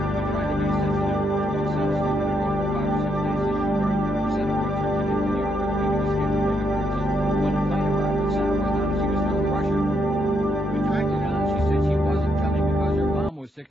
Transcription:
0.00 13.29 G1 medium
0.00 13.29 D2 medium
0.00 4.30 G3 medium
0.00 13.29 G3 medium
0.00 13.29 D4 medium
0.00 13.29 G4 medium
0.00 13.29 D5 medium
11.58 13.29 D2 medium

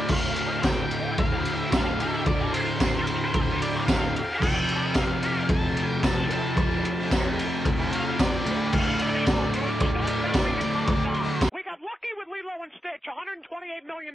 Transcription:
0.00 1.70 D2 loud
0.00 1.71 A2 loud
0.00 1.73 D3 loud
0.08 0.67 F5 loud
0.08 kick loud
0.08 crash loud
0.36 ride medium
0.63 1.15 G5 loud
0.63 kick loud
0.63 snare loud
0.63 ride medium
0.63 tambourine medium
0.91 ride medium
1.18 1.59 F5 loud
1.18 kick loud
1.18 ride loud
1.45 ride medium
1.59 1.70 E5 loud
1.71 1.98 D2 medium
1.71 1.99 A2 medium
1.71 2.12 F5 loud
1.71 kick loud
1.71 snare loud
1.71 ride loud
1.71 tambourine loud
1.77 2.00 D3 medium
1.99 3.86 D2 medium
1.99 3.88 A2 medium
1.99 ride medium
2.04 3.89 D3 loud
2.12 2.26 E5 loud
2.26 2.52 D5 loud
2.26 kick loud
2.26 ride loud
2.53 3.64 C5 medium
2.53 ride medium
2.80 kick loud
2.80 snare loud
2.80 ride loud
2.80 tambourine loud
3.07 ride medium
3.34 kick loud
3.34 ride loud
3.62 3.86 D5 medium
3.62 ride medium
3.87 4.13 D2 medium
3.87 4.14 A2 medium
3.87 4.43 F5 loud
3.87 kick loud
3.87 snare loud
3.87 ride loud
3.87 tambourine loud
3.92 4.15 D3 medium
4.16 ride medium
4.41 6.29 F2 medium
4.41 6.30 C3 medium
4.41 4.97 G5 loud
4.41 kick loud
4.41 crash loud
4.46 6.29 F3 loud
4.68 ride medium
4.94 5.51 F5 loud
4.94 kick loud
4.94 snare loud
4.94 ride loud
4.94 tambourine loud
5.23 ride medium
5.49 6.00 A5 loud
5.49 kick loud
5.49 ride loud
5.77 ride medium
6.03 6.30 A5 loud
6.03 kick loud
6.03 snare loud
6.03 ride loud
6.03 tambourine loud
6.29 6.56 C3 medium
6.29 6.61 F3 medium
6.29 ride medium
6.33 6.55 F2 medium
6.33 7.98 A5 loud
6.56 8.44 F2 loud
6.56 8.45 C3 loud
6.56 kick loud
6.56 ride loud
6.61 8.50 F3 loud
6.85 ride medium
7.11 kick loud
7.11 snare loud
7.11 ride loud
7.11 tambourine loud
7.39 ride medium
7.65 kick loud
7.65 ride loud
7.93 8.21 F5 loud
7.93 ride medium
8.19 8.74 D5 loud
8.19 kick loud
8.19 snare loud
8.19 ride loud
8.19 tambourine loud
8.45 10.32 D2 loud
8.45 10.34 A2 loud
8.45 ride medium
8.50 10.35 D3 loud
8.73 9.01 F5 loud
8.73 kick loud
8.73 crash loud
8.99 9.54 D5 loud
8.99 ride medium
9.26 kick loud
9.26 snare loud
9.26 ride medium
9.26 tambourine medium
9.53 11.40 D5 medium
9.53 ride medium
9.80 kick loud
9.80 ride loud
10.07 ride medium
10.33 10.59 D2 medium
10.33 10.61 A2 medium
10.33 kick loud
10.33 snare loud
10.33 ride medium
10.33 tambourine medium
10.38 10.61 D3 medium
10.60 11.50 D2 loud
10.60 11.50 A2 loud
10.60 ride medium
10.64 11.50 D3 loud
10.87 kick loud
10.87 ride loud
11.14 ride medium
11.40 11.50 C5 medium
11.40 kick loud
11.40 snare loud
11.40 ride loud
11.40 tambourine medium

